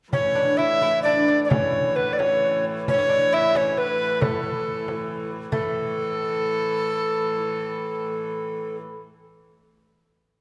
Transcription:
0.12 5.51 A2 medium
0.12 5.52 E3 medium
0.12 0.37 C#4 medium
0.12 0.59 C#5 medium
0.12 frame drum medium
0.35 0.58 D4 medium
0.57 0.81 E4 medium
0.57 1.02 E5 loud
0.82 1.05 E4 medium
0.82 frame drum medium
1.03 1.27 D4 medium
1.03 1.40 D5 medium
1.28 1.52 D4 medium
1.44 1.50 D5 medium
1.49 1.96 C#4 medium
1.49 1.97 C#5 medium
1.49 frame drum medium
1.96 2.19 B3 medium
1.96 2.14 B4 medium
2.13 2.20 D5 medium
2.18 2.62 C#4 medium
2.18 2.65 C#5 medium
2.18 frame drum medium
2.88 2.93 C#4 medium
2.88 3.35 C#5 loud
2.88 frame drum medium
2.94 2.97 C#4 medium
2.99 3.11 C#4 medium
3.09 3.31 D4 medium
3.33 3.56 E4 medium
3.33 3.58 E5 loud
3.55 3.77 C#4 medium
3.55 3.80 C#5 medium
3.55 frame drum medium
3.77 4.19 B3 medium
3.77 4.22 B4 medium
4.21 5.27 A3 medium
4.21 5.31 A4 medium
4.21 frame drum medium
4.88 frame drum medium
5.51 8.80 A2 medium
5.51 8.80 E3 medium
5.51 9.07 A3 medium
5.51 8.76 A4 medium
5.51 frame drum medium

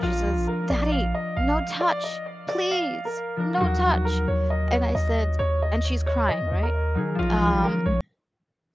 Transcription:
0.00 0.26 A#1 loud
0.00 3.35 F3 medium
0.00 3.34 D4 medium
0.00 0.45 F4 loud
0.06 3.36 A#4 medium
0.25 0.37 D2 loud
0.36 0.47 A#1 loud
0.47 0.67 A#4 medium
0.70 1.12 A#1 loud
0.70 0.90 D5 medium
0.92 1.12 F5 medium
1.14 1.35 D#5 medium
1.36 1.58 A#1 loud
1.36 1.79 F5 medium
1.81 2.01 D5 loud
2.04 2.24 D#5 medium
2.48 2.69 D5 medium
2.71 3.03 F5 medium
3.05 3.57 A#4 medium
3.36 3.65 F3 soft
3.36 3.61 D4 soft
3.36 3.61 A#4 medium
3.57 4.25 D#2 loud
3.57 6.93 F#3 medium
3.57 6.92 D#4 medium
3.57 4.03 F#4 loud
3.64 6.94 A#4 medium
4.05 4.25 A#4 medium
4.28 4.92 D#2 loud
4.28 4.48 C#5 medium
4.50 4.70 D#5 medium
4.72 4.92 C#5 medium
4.95 5.38 D#2 loud
4.95 5.37 D#5 medium
5.39 6.31 D#2 loud
5.39 5.59 C#5 loud
5.62 5.82 D#5 medium
6.06 6.27 C#5 medium
6.29 6.42 F#3 loud
6.29 6.60 D#5 medium
6.40 6.51 D#2 medium
6.51 6.98 D#2 loud
6.63 7.15 A#4 medium
6.95 7.18 D#3 medium
6.95 7.24 F#3 medium
6.95 7.19 D#4 soft
6.95 7.20 G#4 medium
7.15 7.43 A#1 loud
7.15 8.01 F3 medium
7.15 8.01 C#4 medium
7.15 7.61 F4 loud
7.22 8.01 A#4 medium
7.41 7.54 C#2 loud
7.52 7.63 A#1 loud
7.64 7.84 A#4 medium
7.86 8.01 A#1 loud
7.86 8.01 C#5 medium

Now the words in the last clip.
She says, Daddy, no touch, please, no touch. And I said, and she's crying, right? Um, Mhm.